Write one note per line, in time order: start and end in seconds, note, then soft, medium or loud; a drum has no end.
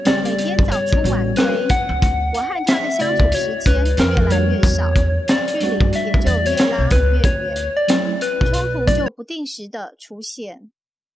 0.05 0.99 C#3 medium
0.05 0.98 G3 medium
0.05 0.99 B3 medium
0.05 1.00 G4 medium
0.05 0.71 D5 loud
0.05 snare loud
0.05 closed hi-hat medium
0.25 closed hi-hat medium
0.39 closed hi-hat medium
0.58 0.69 G1 medium
0.58 kick loud
0.72 1.39 C#5 medium
0.72 closed hi-hat medium
0.93 kick medium
1.03 1.31 A1 medium
1.03 1.52 G3 medium
1.03 1.52 B3 medium
1.03 1.53 C#4 medium
1.03 1.54 F#4 medium
1.03 closed hi-hat medium
1.36 1.72 B4 loud
1.36 snare medium
1.36 closed hi-hat medium
1.69 2.70 F#5 loud
1.69 kick medium
1.69 closed hi-hat medium
1.89 2.00 C#2 medium
2.02 2.29 D2 medium
2.02 kick loud
2.02 closed hi-hat medium
2.34 closed hi-hat medium
2.67 3.03 E5 loud
2.67 snare loud
2.67 closed hi-hat loud
2.99 3.48 C#3 medium
2.99 3.48 A3 medium
2.99 3.49 E4 medium
2.99 3.49 F#4 medium
2.99 3.36 D5 medium
2.99 closed hi-hat medium
3.19 3.30 C#2 medium
3.19 kick medium
3.32 3.66 C#5 loud
3.32 closed hi-hat medium
3.66 3.92 C#2 medium
3.66 4.01 B4 medium
3.66 kick medium
3.66 closed hi-hat medium
3.85 closed hi-hat medium
3.97 4.51 F2 medium
3.97 4.33 A#4 medium
3.97 snare loud
3.97 closed hi-hat medium
4.17 kick medium
4.29 4.70 G3 medium
4.29 4.71 A3 medium
4.29 4.71 D4 medium
4.29 4.72 F#4 medium
4.29 5.32 C#5 loud
4.29 closed hi-hat medium
4.63 5.16 E2 medium
4.63 kick loud
4.63 closed hi-hat medium
4.96 kick medium
4.96 closed hi-hat medium
5.28 5.95 D5 medium
5.28 snare loud
5.28 closed hi-hat loud
5.48 closed hi-hat medium
5.60 6.53 G3 medium
5.60 6.53 A3 medium
5.60 6.54 D4 medium
5.60 6.54 F#4 medium
5.60 closed hi-hat medium
5.80 5.91 F#2 medium
5.80 kick medium
5.93 6.25 E5 medium
5.93 closed hi-hat medium
6.14 kick medium
6.26 6.53 E2 medium
6.26 6.48 D5 loud
6.26 closed hi-hat medium
6.46 6.94 C#5 loud
6.46 closed hi-hat medium
6.57 snare loud
6.57 closed hi-hat medium
6.78 6.89 B1 medium
6.91 7.18 C#2 medium
6.91 7.26 B4 medium
6.91 kick medium
6.91 closed hi-hat medium
7.24 7.66 D2 medium
7.24 7.78 C#5 loud
7.24 kick loud
7.24 closed hi-hat medium
7.56 closed hi-hat medium
7.77 8.24 D5 loud
7.88 8.13 F#3 medium
7.88 8.13 A3 medium
7.88 8.14 C#4 medium
7.88 8.14 E4 medium
7.88 snare loud
7.88 closed hi-hat loud
8.21 8.89 B4 loud
8.21 closed hi-hat medium
8.41 8.94 B1 medium
8.41 kick medium
8.54 closed hi-hat medium
8.85 9.08 F#3 soft
8.85 9.08 A3 medium
8.85 9.08 C#4 soft
8.85 9.08 E4 medium
8.85 9.08 D5 loud
8.85 kick medium
8.85 closed hi-hat medium